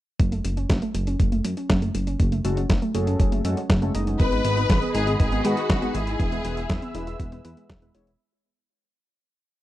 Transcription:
0.19 F#1 F#3, kick, closed hi-hat
0.32 A3, closed hi-hat
0.44 F#1 F#3, closed hi-hat
0.57 C#4, closed hi-hat
0.70 F#1 F#3, kick, snare, closed hi-hat
0.82 A3, closed hi-hat
0.95 F#1 F#3, closed hi-hat
1.07 C#4, closed hi-hat
1.20 F#1 F#3, kick, closed hi-hat
1.32 A3, closed hi-hat
1.45 F#2 F#3, closed hi-hat
1.57 C#4, closed hi-hat
1.70 F#1 F#3, kick, snare, closed hi-hat
1.82 A3, closed hi-hat
1.95 F#1 F#3, closed hi-hat
2.07 C#4, closed hi-hat
2.20 F#1 F#3, kick, closed hi-hat
2.32 A3, closed hi-hat
2.45 F#1 F#3 G#3 C#4 F#4 A4, closed hi-hat
2.57 C#4, closed hi-hat
2.70 F#1 F#3, kick, snare, closed hi-hat
2.82 A3, closed hi-hat
2.95 F#1 F#3 C#4 F#4 G#4 A4, closed hi-hat
3.07 C#4, closed hi-hat
3.20 F#1 F#3, kick, closed hi-hat
3.32 A3, closed hi-hat
3.45 F#2 F#3 G#3 C#4 F#4 A4, closed hi-hat
3.57 C#4, closed hi-hat
3.70 F#1 F#3, kick, snare, closed hi-hat
3.82 G#3 A3 C#4 F#4 A4, closed hi-hat
3.94 F#1 F#3 G#3 B3 D#4 D#5, closed hi-hat
4.07 C#4, closed hi-hat
4.20 G#1 D#3 G#4 B4 D#5 B5 D#6, kick, closed hi-hat
4.32 B3, closed hi-hat
4.45 G#1 D#3 G#3 B3 D#4 B4, closed hi-hat
4.57 D#4, closed hi-hat
4.70 G#1 D#3, kick, snare, closed hi-hat
4.82 B3, closed hi-hat
4.95 G#1 D#3 G#3 B3 D#4 G#4 B4, closed hi-hat
5.07 D#4, closed hi-hat
5.20 G#1 D#3 G#4, kick, closed hi-hat
5.32 B3, closed hi-hat
5.45 G#2 D#3 G#3 B3 D#4 F#4 B4, closed hi-hat
5.57 D#4, closed hi-hat
5.70 G#1 D#3, kick, snare, closed hi-hat
5.82 G#3 B3 D#4 B4, closed hi-hat
5.95 G#1 D#3 G#3 B3 E4 G#4 E5, closed hi-hat
6.07 D#4, closed hi-hat
6.19 E1 E3 E5 E6, kick, closed hi-hat
6.32 B3, closed hi-hat
6.45 E1 E3 G#3 B3 E4 B4, closed hi-hat
6.57 E4, closed hi-hat
6.70 E1 E3, kick, snare, closed hi-hat
6.82 B3, closed hi-hat
6.95 E1 E3 G#3 B3 E4 B4, closed hi-hat
7.07 E4, closed hi-hat
7.20 E1 E3, kick, closed hi-hat
7.32 B3, closed hi-hat
7.45 E2 E3 G#3 B3 E4 B4, closed hi-hat
7.57 G#3, closed hi-hat
7.70 E1 E4, kick, snare, closed hi-hat
7.82 G#3 B3 E4 B4, closed hi-hat
7.95 E1 G#3 B3 E4 C#5, closed hi-hat
8.07 B3, closed hi-hat

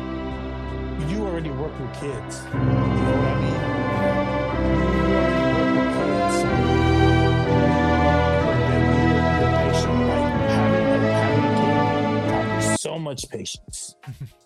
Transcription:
Already playing: C2 G2 C3 G3 E4 G4 B4 C5
0.11 E4
0.37 C2
0.64 G2
0.91 G3
1.18 E4
1.45 C5
1.73 G4
2.01 C5
2.28 E4
2.52 C2 C3 G3 C4 C5, tam-tam
2.79 C5
3.04 B4 C5
3.29 C5
3.52 C2 B2 G3 D4 D5
3.78 C5
4.03 C5 D5
4.29 C5
4.52 C2 G2 C4 E4 E5
4.77 C5
5.02 B4 C5
5.27 C5
5.51 C2 G3
5.75 C5
5.98 D4 F4 C5 D5 F5
6.25 C5
6.48 E1 E2 E4 G4 B4 G5
6.74 B4
6.98 A4 B4
7.22 B4
7.46 E1 E2 G3 B3 D4 D5
7.70 B4
7.94 B4 C5
8.19 B4
8.42 E1 E2 B2 B3 E4 E5
8.67 B4
8.91 A4 B4
9.16 B4
9.38 E1 E2 G3
9.62 B4
9.85 G3 B3 B4 C5
10.09 B3 D4 B4 D5
10.33 A1 A2 A3 C#4 C#5
10.58 A4
10.80 G4 A4
11.03 C#4 E4 A4 E5
11.29 A1 A2 A3 B3 D4 D5
11.53 A4
11.77 A4 B4
12.02 A4
12.25 A1 A2 E3 C#4 E4 E5
12.51 A4

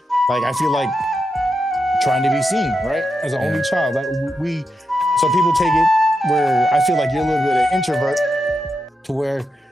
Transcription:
0.11 B5
0.32 C#6
0.52 B5 C#6
0.74 G5 A5
0.93 A5
1.13 G5
1.32 F#5
1.52 G5
1.71 F#5
2.32 E5
2.51 F#5
2.70 E5 F#5
2.90 C#5 D#5
3.11 D5
3.32 C#5
4.89 B5
5.65 A5
6.21 G5
6.38 F#5
6.94 E5
7.15 G#5
7.20 F#5
7.91 D5
8.08 D5 E5
8.25 C#5 D5

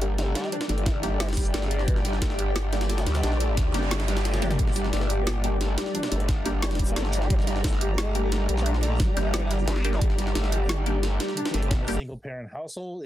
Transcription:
Already playing: G1 G4 D5 G5
0.01 G3 A#3 D4 G4, closed hi-hat
0.18 A3, snare, closed hi-hat
0.35 G3, snare, closed hi-hat
0.44 snare
0.52 D4, closed hi-hat
0.61 snare, closed hi-hat
0.69 G1 A3, snare, closed hi-hat
0.78 closed hi-hat
0.86 kick, snare, closed hi-hat
1.03 G3 A#3 D4 G4, snare, closed hi-hat
1.20 snare, closed hi-hat
1.28 F#1, snare, closed hi-hat
1.33 snare, closed hi-hat
1.37 G3, kick, snare, closed hi-hat
1.54 G1 A3, snare, closed hi-hat
1.62 snare
1.71 closed hi-hat
1.79 snare
1.88 G1 G3, kick, closed hi-hat
1.96 snare
2.05 G3, snare, closed hi-hat
2.13 snare
2.22 G1 A3, kick, snare, closed hi-hat
2.30 snare
2.39 G4, closed hi-hat
2.56 snare, closed hi-hat
2.73 G3 A#3 D4 G4, snare, closed hi-hat
2.81 snare, closed hi-hat
2.90 A3, snare, closed hi-hat
2.98 snare, closed hi-hat
3.06 D2 G3, snare, closed hi-hat
3.15 snare, closed hi-hat
3.23 A#1 D4, snare, closed hi-hat, noise sweep
3.32 snare
3.40 A3, snare, closed hi-hat
3.57 D2, kick, snare, closed hi-hat
3.74 G1 G3 A#3 D4 G4, snare, closed hi-hat
3.83 snare
3.91 G3, snare, closed hi-hat
4.00 snare, closed hi-hat
4.08 G3, snare, closed hi-hat
4.17 snare, closed hi-hat
4.25 A3, snare, closed hi-hat
4.34 snare, closed hi-hat
4.42 A#3 D4 G4, snare, closed hi-hat, high tom
4.51 A#3 D4 G4, snare, closed hi-hat, mid tom
4.59 G1 G3, kick, closed hi-hat
4.68 snare
4.76 G3, snare, closed hi-hat
4.84 snare
4.93 G1 A3, snare, closed hi-hat
5.01 snare
5.06 G4 A#5, closed hi-hat
5.27 snare, closed hi-hat
5.44 G3 A#3 D4 G4, closed hi-hat
5.61 A3, snare, closed hi-hat
5.78 G3, snare, closed hi-hat
5.86 snare
5.95 D4, closed hi-hat
6.03 snare, closed hi-hat
6.12 G1 A3, snare, closed hi-hat
6.20 closed hi-hat
6.29 kick, snare, closed hi-hat
6.46 G3 A#3 D4 G4, snare, closed hi-hat
6.62 G3, snare, closed hi-hat
6.71 snare, closed hi-hat
6.75 snare, closed hi-hat
6.79 G3, kick, snare, closed hi-hat
6.96 G1 A3, snare, closed hi-hat
7.05 snare
7.13 closed hi-hat
7.22 snare
7.30 G1 G3, kick, closed hi-hat
7.39 snare
7.47 G3, snare, closed hi-hat
7.56 snare
7.64 G1 A3, kick, snare, closed hi-hat
7.73 snare
7.81 G4, closed hi-hat
7.98 snare, closed hi-hat
8.15 G3 A#3 D4 G4, closed hi-hat
8.32 A3, snare, closed hi-hat
8.49 A#1 G3, closed hi-hat
8.57 snare
8.66 D4, closed hi-hat
8.74 snare
8.83 A3, snare, closed hi-hat
9.00 kick, snare, closed hi-hat
9.17 G1 G3 A#3 D4 G4, snare, closed hi-hat
9.34 G3, snare, closed hi-hat
9.51 G3, snare, closed hi-hat
9.68 G1 G3, snare, closed hi-hat
9.76 snare
9.85 A#3 D4 G4, closed hi-hat
9.93 snare
10.01 G1 G3, kick, closed hi-hat
10.10 snare
10.18 G3, snare, closed hi-hat
10.27 snare
10.35 G1 A3, snare, closed hi-hat
10.44 snare
10.49 G4 G5, closed hi-hat
10.69 snare, closed hi-hat
10.86 G3 A#3 D4 G4, closed hi-hat
11.03 A3, snare, closed hi-hat
11.20 G3, snare, closed hi-hat
11.29 snare
11.37 D4, closed hi-hat
11.45 snare, closed hi-hat
11.54 G1 A3, snare, closed hi-hat
11.62 closed hi-hat
11.71 kick, snare, closed hi-hat
11.88 G3 A#3 D4 G4, snare, closed hi-hat

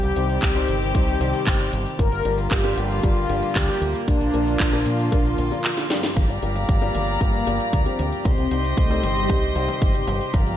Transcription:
Already playing: D#3 G3 C4 G4
0.03 C2, closed hi-hat, cabasa
0.16 C2 C3 G3 C4 D#4 C5, closed hi-hat
0.29 closed hi-hat, cabasa
0.42 C2 G4, kick, clap, closed hi-hat, cabasa
0.55 C3 G3 C4 D#4 C5, closed hi-hat, cabasa
0.68 G1, closed hi-hat
0.82 closed hi-hat, cabasa
0.95 C2 C3 G3 C4 D#4 G4 C5, kick, closed hi-hat, cabasa
1.08 closed hi-hat, cabasa
1.20 C2 C3 G3 C4 D#4 C5, closed hi-hat
1.34 closed hi-hat, cabasa
1.47 G1, kick, clap, closed hi-hat, cabasa
1.60 C3 G3 C4 D#4 C5, closed hi-hat, cabasa
1.73 G1, closed hi-hat
1.86 closed hi-hat, cabasa
1.99 G1 D3 G3 A#3 F4 A#4, kick, closed hi-hat, cabasa
2.12 G1, closed hi-hat, cabasa
2.25 G1 G2 F3 A#3 D4 G4, closed hi-hat
2.38 closed hi-hat, cabasa
2.51 G1 G4, kick, clap, closed hi-hat, cabasa
2.64 G2 F3 A#3 D4 G4, closed hi-hat, cabasa
2.77 G1, closed hi-hat
2.90 closed hi-hat, cabasa
3.03 G2 F3 A#3 D4 F4 G4, kick, closed hi-hat, cabasa
3.17 closed hi-hat, cabasa
3.29 G1 G2 F3 A#3 D4 G4, closed hi-hat
3.43 closed hi-hat, cabasa
3.56 D2 G4, kick, clap, closed hi-hat, cabasa
3.69 G2 F3 A#3 D4 G4, closed hi-hat, cabasa
3.81 D2, closed hi-hat
3.95 closed hi-hat, cabasa
4.08 A#1 D3 F3 D4 F4, kick, closed hi-hat, cabasa
4.21 A#1, closed hi-hat, cabasa
4.34 A#1 A#2 F3 A#3 D4 A#4, closed hi-hat
4.47 closed hi-hat, cabasa
4.60 A#1, kick, clap, closed hi-hat, cabasa
4.73 A#2 F3 A#3 D4 A#4, closed hi-hat, cabasa
4.86 A#2, closed hi-hat
4.99 closed hi-hat, cabasa
5.12 A#1 A#2 F3 A#3 D4 A#4, kick, closed hi-hat, cabasa
5.25 closed hi-hat, cabasa
5.38 A#1, closed hi-hat
5.51 A#2 F3 A#3 D4 A#4, closed hi-hat, cabasa
5.64 clap, closed hi-hat, cabasa
5.77 snare, closed hi-hat, cabasa
5.90 G2 F3 A#3 D4 G4, snare, closed hi-hat
6.03 snare, closed hi-hat, cabasa
6.16 G1 F3 F4 G4 D5 F5 A#5, kick, closed hi-hat, mid tom, cabasa
6.29 G1, closed hi-hat, cabasa
6.42 G1 G2 F3 A#3 D4 G4, closed hi-hat
6.56 closed hi-hat, mid tom, cabasa
6.69 G1 A#3 A#4, kick, closed hi-hat, cabasa
6.82 G2 F3 A#3 D4 G4, closed hi-hat, cabasa
6.95 G1, closed hi-hat, mid tom
7.08 closed hi-hat, cabasa
7.21 G1 G2 F3 A#3 D4 G4 A#4, kick, closed hi-hat, mid tom, cabasa
7.34 closed hi-hat, cabasa
7.47 G1 G2 F3 A#3 D4 G4, closed hi-hat
7.60 closed hi-hat, cabasa
7.73 D2 C4 C5, kick, closed hi-hat, cabasa
7.86 G2 F3 A#3 D4 G4, closed hi-hat, cabasa
7.99 D2, closed hi-hat, mid tom
8.12 closed hi-hat, cabasa
8.25 C2 C4 C5 D#5 C6, kick, closed hi-hat, mid tom, cabasa
8.38 C2, closed hi-hat, cabasa
8.51 C2 C3 G3 C4 D#4 C5, closed hi-hat
8.64 closed hi-hat, cabasa
8.77 C2 A3 A4, kick, closed hi-hat, cabasa
8.90 C3 G3 C4 D#4 C5, closed hi-hat, cabasa
9.03 G1 G3 G4, closed hi-hat, mid tom
9.16 closed hi-hat, cabasa
9.29 C3 G3 C4 D#4 C5, kick, closed hi-hat, mid tom, cabasa
9.42 closed hi-hat, cabasa
9.55 C2 C3 G3 C4 D#4 C5, closed hi-hat
9.68 closed hi-hat, mid tom, cabasa
9.81 G1, kick, closed hi-hat, cabasa
9.95 C3 G3 C4 D#4 C5, closed hi-hat, cabasa
10.07 G1, closed hi-hat, mid tom
10.21 closed hi-hat, cabasa
10.34 G1 F3 F4 D5 F5 A#5, kick, closed hi-hat, mid tom, cabasa
10.47 G1, closed hi-hat, cabasa

